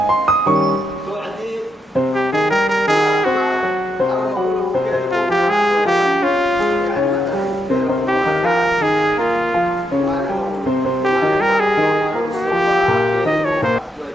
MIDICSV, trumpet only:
0, 0, Header, 1, 2, 480
1, 0, Start_track
1, 0, Key_signature, -4, "major"
1, 0, Tempo, 370370
1, 617, Time_signature, 4, 2, 24, 8
1, 17864, End_track
2, 0, Start_track
2, 0, Title_t, "Trumpet"
2, 0, Program_c, 0, 56
2, 2780, Note_on_c, 0, 67, 83
2, 3003, Note_off_c, 0, 67, 0
2, 3013, Note_on_c, 0, 68, 95
2, 3236, Note_off_c, 0, 68, 0
2, 3244, Note_on_c, 0, 70, 107
2, 3474, Note_off_c, 0, 70, 0
2, 3489, Note_on_c, 0, 70, 101
2, 3717, Note_off_c, 0, 70, 0
2, 3728, Note_on_c, 0, 68, 101
2, 4203, Note_on_c, 0, 66, 91
2, 4223, Note_off_c, 0, 68, 0
2, 5173, Note_off_c, 0, 66, 0
2, 6630, Note_on_c, 0, 65, 90
2, 6850, Note_off_c, 0, 65, 0
2, 6874, Note_on_c, 0, 67, 103
2, 7125, Note_on_c, 0, 68, 112
2, 7144, Note_off_c, 0, 67, 0
2, 7594, Note_off_c, 0, 68, 0
2, 7601, Note_on_c, 0, 67, 101
2, 8076, Note_on_c, 0, 65, 96
2, 8095, Note_off_c, 0, 67, 0
2, 9029, Note_off_c, 0, 65, 0
2, 10474, Note_on_c, 0, 67, 104
2, 10957, Note_on_c, 0, 70, 114
2, 10977, Note_off_c, 0, 67, 0
2, 11439, Note_on_c, 0, 68, 100
2, 11458, Note_off_c, 0, 70, 0
2, 11906, Note_off_c, 0, 68, 0
2, 11914, Note_on_c, 0, 65, 89
2, 12815, Note_off_c, 0, 65, 0
2, 14316, Note_on_c, 0, 67, 96
2, 14789, Note_on_c, 0, 70, 109
2, 14808, Note_off_c, 0, 67, 0
2, 15031, Note_on_c, 0, 68, 96
2, 15051, Note_off_c, 0, 70, 0
2, 15745, Note_off_c, 0, 68, 0
2, 15996, Note_on_c, 0, 67, 99
2, 17135, Note_off_c, 0, 67, 0
2, 17188, Note_on_c, 0, 75, 84
2, 17427, Note_on_c, 0, 73, 87
2, 17447, Note_off_c, 0, 75, 0
2, 17663, Note_off_c, 0, 73, 0
2, 17670, Note_on_c, 0, 72, 83
2, 17864, Note_off_c, 0, 72, 0
2, 17864, End_track
0, 0, End_of_file